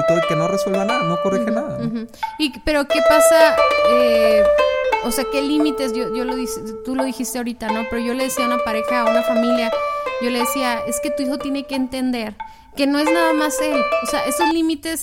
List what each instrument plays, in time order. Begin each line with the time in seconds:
Already playing: mandolin E5, xiao E5
0.08 pipa E5
0.15 mandolin E5
0.22 xiao D5, mandolin D5, pipa D5
0.74 pipa E5
0.89 xiao D5, mandolin D5, pipa D5, high woodblock
1.57 low woodblock
2.23 high woodblock
2.90 pipa E5, xiao E5, mandolin E5
2.97 pipa E5
3.06 pipa E5
3.11 pipa E5
3.20 pipa E5
3.25 pipa E5
3.40 pipa E5
3.58 pipa D5, xiao D5, mandolin D5, high woodblock
3.64 xiao C5
3.70 xiao D5, pipa D5, mandolin D5
3.78 pipa D5
3.85 pipa D5
3.92 pipa D5
4.00 pipa D5
4.08 pipa D5
4.15 pipa D5
4.24 pipa D5, low woodblock
4.31 pipa D5
4.38 pipa D5
4.45 pipa D5
4.58 mandolin C5, pipa C5
4.84 mandolin C5, xiao C5
4.91 xiao A4, mandolin A4, pipa A4, high woodblock
5.60 low woodblock
6.29 high woodblock
6.99 high woodblock, low woodblock
7.69 mandolin C5, pipa C5, xiao C5, high woodblock
8.20 pipa C5, mandolin C5
8.37 pipa D5, xiao D5, mandolin D5
8.44 pipa D5
8.51 pipa D5
8.59 pipa D5
8.67 pipa D5
8.74 pipa D5
8.88 pipa D5, mandolin D5
9.05 xiao E5, mandolin E5, pipa E5, high woodblock
9.15 pipa E5
9.21 pipa E5
9.28 pipa E5
9.36 pipa E5
9.43 pipa E5
9.50 pipa E5
9.55 pipa E5, mandolin E5
9.72 pipa D5, xiao D5, mandolin D5, high woodblock
9.99 xiao D5
10.06 pipa C5, xiao C5, mandolin C5
10.39 pipa D5, mandolin D5, xiao D5, high woodblock
11.40 pipa D5
11.73 high woodblock
12.40 high woodblock
13.00 mandolin D5
13.06 pipa C5, mandolin C5, xiao C5, high woodblock
13.15 pipa C5
13.21 pipa C5
13.30 pipa C5
13.38 pipa C5
13.45 pipa C5
13.59 pipa C5
13.71 mandolin D5, pipa D5 E5, xiao D5
13.92 pipa E5, xiao E5
14.08 mandolin D5, pipa D5, xiao D5
14.40 mandolin A5, pipa A5, xiao A5, high woodblock